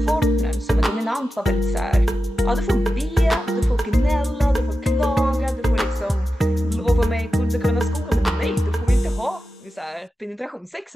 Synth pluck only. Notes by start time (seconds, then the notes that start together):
Already playing: A3 D4 A#4
0.22 A3 D4 A#4
0.69 A3 D4 A#4
1.46 G3 F4 A#4
1.93 G3 F4 A#4
2.38 G3 F4 A#4
2.69 G3 F4 A#4
3.17 G3 F4 A#4
3.48 G3 F4 A#4
3.93 A#3 D#4 C5
4.40 A#3 D#4 C5
4.86 A#3 D#4 C5
5.17 A#3 D#4 C5
5.64 A#3 D#4 C5
6.40 G3 D#4 A#4
6.88 G3 D#4 A#4
7.33 G3 D#4 A#4
7.64 G3 D#4 A#4
8.11 G3 D#4 A#4
8.42 G3 D#4 A#4
8.88 G3 F4 A#4